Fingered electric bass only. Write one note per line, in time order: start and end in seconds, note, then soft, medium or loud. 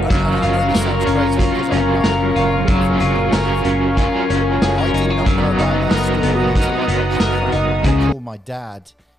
0.11 0.39 F#1 loud
0.43 0.71 F#1 loud
0.75 1.04 F#1 loud
1.07 1.50 F#1 medium
1.72 2.00 F#1 medium
2.04 2.32 F#1 medium
2.36 2.65 F#1 medium
2.68 2.97 F#1 loud
3.01 3.29 F#1 loud
3.33 3.61 F#1 loud
3.65 4.08 F#1 medium
4.30 4.58 F#1 medium
4.62 4.90 F#1 loud
4.94 5.22 F#1 medium
5.26 5.55 F#1 loud
5.58 5.87 F#1 medium
5.91 6.19 F#1 loud
6.23 6.66 F#1 loud
6.88 7.16 F#1 medium
7.20 7.49 F#1 medium
7.53 7.81 F#1 medium
7.84 8.12 C#2 loud